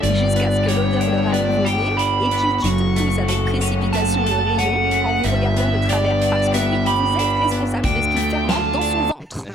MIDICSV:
0, 0, Header, 1, 6, 480
1, 0, Start_track
1, 0, Tempo, 650618
1, 27, Time_signature, 4, 2, 24, 8
1, 6725, End_track
2, 0, Start_track
2, 0, Title_t, "Lead electric guitar"
2, 0, Program_c, 0, 29
2, 17, Note_on_c, 0, 74, 58
2, 494, Note_off_c, 0, 74, 0
2, 497, Note_on_c, 0, 73, 59
2, 975, Note_off_c, 0, 73, 0
2, 977, Note_on_c, 0, 74, 63
2, 1215, Note_on_c, 0, 79, 66
2, 1229, Note_off_c, 0, 74, 0
2, 1454, Note_on_c, 0, 83, 68
2, 1468, Note_off_c, 0, 79, 0
2, 1910, Note_off_c, 0, 83, 0
2, 1936, Note_on_c, 0, 85, 75
2, 2897, Note_on_c, 0, 81, 66
2, 2930, Note_off_c, 0, 85, 0
2, 3379, Note_off_c, 0, 81, 0
2, 3382, Note_on_c, 0, 78, 60
2, 3869, Note_on_c, 0, 76, 63
2, 3878, Note_off_c, 0, 78, 0
2, 4345, Note_off_c, 0, 76, 0
2, 4348, Note_on_c, 0, 74, 54
2, 4797, Note_off_c, 0, 74, 0
2, 4825, Note_on_c, 0, 76, 58
2, 5048, Note_off_c, 0, 76, 0
2, 5068, Note_on_c, 0, 83, 58
2, 5517, Note_off_c, 0, 83, 0
2, 5790, Note_on_c, 0, 79, 64
2, 6266, Note_off_c, 0, 79, 0
2, 6269, Note_on_c, 0, 81, 61
2, 6717, Note_off_c, 0, 81, 0
2, 6725, End_track
3, 0, Start_track
3, 0, Title_t, "String section"
3, 0, Program_c, 1, 48
3, 19, Note_on_c, 1, 71, 48
3, 22, Note_on_c, 1, 62, 53
3, 24, Note_on_c, 1, 79, 58
3, 25, Note_on_c, 1, 67, 52
3, 1923, Note_off_c, 1, 71, 0
3, 1925, Note_off_c, 1, 62, 0
3, 1926, Note_off_c, 1, 67, 0
3, 1926, Note_off_c, 1, 79, 0
3, 1942, Note_on_c, 1, 69, 53
3, 1944, Note_on_c, 1, 61, 51
3, 1944, Note_on_c, 1, 66, 52
3, 1944, Note_on_c, 1, 78, 62
3, 3844, Note_off_c, 1, 69, 0
3, 3845, Note_off_c, 1, 61, 0
3, 3845, Note_off_c, 1, 66, 0
3, 3845, Note_off_c, 1, 78, 0
3, 3859, Note_on_c, 1, 71, 52
3, 3862, Note_on_c, 1, 62, 56
3, 3862, Note_on_c, 1, 67, 47
3, 3862, Note_on_c, 1, 79, 62
3, 5763, Note_off_c, 1, 71, 0
3, 5764, Note_off_c, 1, 67, 0
3, 5764, Note_off_c, 1, 79, 0
3, 5789, Note_on_c, 1, 65, 50
3, 5791, Note_on_c, 1, 69, 52
3, 5792, Note_on_c, 1, 77, 61
3, 6725, Note_off_c, 1, 62, 0
3, 6725, Note_off_c, 1, 65, 0
3, 6725, Note_off_c, 1, 69, 0
3, 6725, Note_off_c, 1, 77, 0
3, 6725, End_track
4, 0, Start_track
4, 0, Title_t, "Clean electric guitar"
4, 0, Program_c, 2, 27
4, 23, Note_on_c, 2, 43, 53
4, 268, Note_on_c, 2, 59, 48
4, 503, Note_on_c, 2, 67, 48
4, 741, Note_on_c, 2, 62, 44
4, 969, Note_off_c, 2, 59, 0
4, 978, Note_on_c, 2, 59, 53
4, 1214, Note_off_c, 2, 67, 0
4, 1223, Note_on_c, 2, 67, 57
4, 1225, Note_off_c, 2, 43, 0
4, 1453, Note_off_c, 2, 62, 0
4, 1461, Note_on_c, 2, 62, 47
4, 1700, Note_off_c, 2, 59, 0
4, 1709, Note_on_c, 2, 59, 50
4, 1944, Note_off_c, 2, 62, 0
4, 1944, Note_off_c, 2, 67, 0
4, 1947, Note_off_c, 2, 59, 0
4, 1949, Note_on_c, 2, 42, 58
4, 2186, Note_on_c, 2, 57, 51
4, 2426, Note_on_c, 2, 69, 54
4, 2666, Note_on_c, 2, 61, 47
4, 2898, Note_off_c, 2, 57, 0
4, 2907, Note_on_c, 2, 57, 56
4, 3138, Note_off_c, 2, 69, 0
4, 3147, Note_off_c, 2, 42, 0
4, 3147, Note_on_c, 2, 69, 56
4, 3377, Note_off_c, 2, 61, 0
4, 3386, Note_on_c, 2, 61, 49
4, 3618, Note_off_c, 2, 57, 0
4, 3627, Note_on_c, 2, 57, 45
4, 3865, Note_off_c, 2, 61, 0
4, 3866, Note_off_c, 2, 57, 0
4, 3866, Note_off_c, 2, 69, 0
4, 3868, Note_on_c, 2, 43, 53
4, 4110, Note_on_c, 2, 59, 54
4, 4347, Note_on_c, 2, 67, 53
4, 4587, Note_on_c, 2, 62, 46
4, 4818, Note_off_c, 2, 59, 0
4, 4827, Note_on_c, 2, 59, 54
4, 5057, Note_off_c, 2, 67, 0
4, 5066, Note_off_c, 2, 43, 0
4, 5066, Note_on_c, 2, 67, 52
4, 5299, Note_off_c, 2, 62, 0
4, 5302, Note_on_c, 2, 62, 47
4, 5534, Note_off_c, 2, 59, 0
4, 5543, Note_on_c, 2, 59, 46
4, 5782, Note_on_c, 2, 50, 52
4, 5784, Note_off_c, 2, 59, 0
4, 5785, Note_off_c, 2, 67, 0
4, 6021, Note_on_c, 2, 57, 53
4, 6262, Note_on_c, 2, 65, 55
4, 6498, Note_off_c, 2, 62, 0
4, 6501, Note_on_c, 2, 62, 44
4, 6725, Note_off_c, 2, 50, 0
4, 6725, Note_off_c, 2, 57, 0
4, 6725, Note_off_c, 2, 62, 0
4, 6725, Note_off_c, 2, 65, 0
4, 6725, End_track
5, 0, Start_track
5, 0, Title_t, "Fingered electric bass"
5, 0, Program_c, 3, 33
5, 24, Note_on_c, 3, 31, 58
5, 1915, Note_off_c, 3, 31, 0
5, 1946, Note_on_c, 3, 30, 56
5, 3836, Note_off_c, 3, 30, 0
5, 3869, Note_on_c, 3, 31, 55
5, 5757, Note_off_c, 3, 31, 0
5, 5784, Note_on_c, 3, 38, 52
5, 6725, Note_off_c, 3, 38, 0
5, 6725, End_track
6, 0, Start_track
6, 0, Title_t, "Drums"
6, 24, Note_on_c, 9, 42, 61
6, 98, Note_off_c, 9, 42, 0
6, 266, Note_on_c, 9, 42, 45
6, 339, Note_off_c, 9, 42, 0
6, 506, Note_on_c, 9, 42, 60
6, 580, Note_off_c, 9, 42, 0
6, 744, Note_on_c, 9, 42, 44
6, 818, Note_off_c, 9, 42, 0
6, 987, Note_on_c, 9, 42, 60
6, 1061, Note_off_c, 9, 42, 0
6, 1227, Note_on_c, 9, 42, 47
6, 1301, Note_off_c, 9, 42, 0
6, 1469, Note_on_c, 9, 42, 50
6, 1543, Note_off_c, 9, 42, 0
6, 1707, Note_on_c, 9, 42, 41
6, 1780, Note_off_c, 9, 42, 0
6, 1948, Note_on_c, 9, 42, 56
6, 2021, Note_off_c, 9, 42, 0
6, 2186, Note_on_c, 9, 42, 43
6, 2260, Note_off_c, 9, 42, 0
6, 2423, Note_on_c, 9, 42, 62
6, 2497, Note_off_c, 9, 42, 0
6, 2664, Note_on_c, 9, 42, 43
6, 2738, Note_off_c, 9, 42, 0
6, 2904, Note_on_c, 9, 42, 52
6, 2978, Note_off_c, 9, 42, 0
6, 3146, Note_on_c, 9, 42, 45
6, 3220, Note_off_c, 9, 42, 0
6, 3384, Note_on_c, 9, 42, 60
6, 3457, Note_off_c, 9, 42, 0
6, 3624, Note_on_c, 9, 42, 44
6, 3698, Note_off_c, 9, 42, 0
6, 3863, Note_on_c, 9, 42, 58
6, 3937, Note_off_c, 9, 42, 0
6, 4105, Note_on_c, 9, 42, 43
6, 4179, Note_off_c, 9, 42, 0
6, 4346, Note_on_c, 9, 42, 64
6, 4420, Note_off_c, 9, 42, 0
6, 4586, Note_on_c, 9, 42, 47
6, 4660, Note_off_c, 9, 42, 0
6, 4825, Note_on_c, 9, 42, 63
6, 4898, Note_off_c, 9, 42, 0
6, 5063, Note_on_c, 9, 42, 47
6, 5137, Note_off_c, 9, 42, 0
6, 5305, Note_on_c, 9, 42, 57
6, 5379, Note_off_c, 9, 42, 0
6, 5544, Note_on_c, 9, 42, 44
6, 5618, Note_off_c, 9, 42, 0
6, 5781, Note_on_c, 9, 42, 59
6, 5784, Note_on_c, 9, 36, 75
6, 5855, Note_off_c, 9, 42, 0
6, 5857, Note_off_c, 9, 36, 0
6, 6024, Note_on_c, 9, 42, 46
6, 6098, Note_off_c, 9, 42, 0
6, 6263, Note_on_c, 9, 38, 78
6, 6263, Note_on_c, 9, 42, 59
6, 6337, Note_off_c, 9, 38, 0
6, 6337, Note_off_c, 9, 42, 0
6, 6502, Note_on_c, 9, 42, 46
6, 6576, Note_off_c, 9, 42, 0
6, 6725, End_track
0, 0, End_of_file